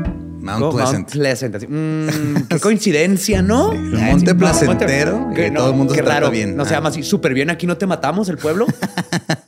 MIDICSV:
0, 0, Header, 1, 3, 480
1, 0, Start_track
1, 0, Key_signature, 4, "major"
1, 0, Tempo, 715137
1, 40, Time_signature, 12, 3, 24, 8
1, 1480, Tempo, 747198
1, 2440, Tempo, 781250
1, 5766, End_track
2, 0, Start_track
2, 0, Title_t, "Steel-string acoustic guitar"
2, 0, Program_c, 0, 25
2, 0, Note_on_c, 0, 71, 89
2, 34, Note_on_c, 0, 40, 76
2, 415, Note_off_c, 0, 40, 0
2, 2215, Note_on_c, 0, 53, 71
2, 2453, Note_on_c, 0, 63, 43
2, 2638, Note_off_c, 0, 53, 0
2, 2894, Note_off_c, 0, 63, 0
2, 2919, Note_off_c, 0, 71, 0
2, 2923, Note_on_c, 0, 40, 65
2, 2937, Note_on_c, 0, 59, 63
2, 2947, Note_on_c, 0, 64, 64
2, 2957, Note_on_c, 0, 68, 59
2, 2971, Note_on_c, 0, 76, 80
2, 3593, Note_off_c, 0, 76, 0
2, 3644, Note_off_c, 0, 68, 0
2, 3647, Note_on_c, 0, 71, 69
2, 3677, Note_on_c, 0, 76, 64
2, 5308, Note_off_c, 0, 40, 0
2, 5322, Note_off_c, 0, 59, 0
2, 5332, Note_off_c, 0, 64, 0
2, 5766, Note_off_c, 0, 71, 0
2, 5766, Note_off_c, 0, 76, 0
2, 5766, End_track
3, 0, Start_track
3, 0, Title_t, "Upright bass"
3, 0, Program_c, 1, 32
3, 31, Note_on_c, 1, 40, 91
3, 348, Note_off_c, 1, 40, 0
3, 2199, Note_on_c, 1, 41, 97
3, 2597, Note_off_c, 1, 41, 0
3, 2686, Note_on_c, 1, 53, 107
3, 2880, Note_off_c, 1, 53, 0
3, 2925, Note_on_c, 1, 40, 89
3, 5286, Note_off_c, 1, 40, 0
3, 5766, End_track
0, 0, End_of_file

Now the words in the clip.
Mount. Pleasant. Pleasant. así, mm, qué coincidencia, ¿no? Sí, el Ah, monte sí, placentero y que todo el mundo qué se trata raro. bien. No se Ah. llama así, súper bien, aquí no te matamos, el pueblo.